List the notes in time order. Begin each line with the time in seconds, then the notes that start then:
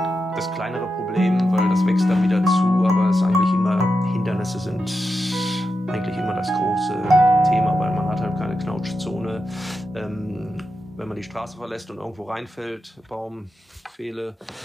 Already playing: E3 B3 G#4 E5 G#5
0.32 B4
0.75 G#4
1.16 F#3
1.58 D#4 B5
2.00 F#4
2.43 F#3 C#6
2.87 C#4 B5
3.32 A#4 C#6
3.79 B2 B5
4.28 F#3
4.79 D#4
5.32 B4
5.88 F#4 D#5
6.17 F#5
6.47 D#4 G#5
7.04 B1 F#2
7.09 D#3 B3 F#5
7.15 F#4 B4